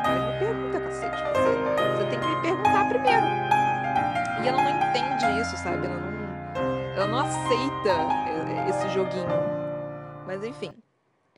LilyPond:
<<
  \new Staff \with { instrumentName = "Grand piano" } { \time 3/4 \key bes \mixolydian \tempo 4 = 136 ees''2~ ees''16 f''16 ees''16 d''16 | c''16 bes'16 c''16 d''16 ees''4 c'''4 | aes''4 g''4 aes''8. f''16 | g''8 f''8. g''16 aes''8 g''8 aes''16 g''16 |
f''2. | c''4 ees''8 g''16 bes''16 c'''4 | bes''16 g''16 aes''4 f''16 d''16 ees''8 d''16 c''16 | d''2. | }
  \new Staff \with { instrumentName = "Grand piano" } { \clef bass \time 3/4 \key bes \mixolydian c,4 <c g g'>2 | aes,,4 <c aes f'>2 | aes,,4 <c aes f'>2 | bes,,4 <d aes f'>2 |
f,4 <d aes f'>2 | c,4 <c g ees'>2 | aes,,4 <c f ees'>2 | <bes,, d f d'>2. | }
>>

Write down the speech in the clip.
faz uma pergunta, cacete. Você, você tem que me perguntar primeiro. E ela não entende isso, sabe? Ela não, ela não aceita é, é, esse joguinho. Mas enfim.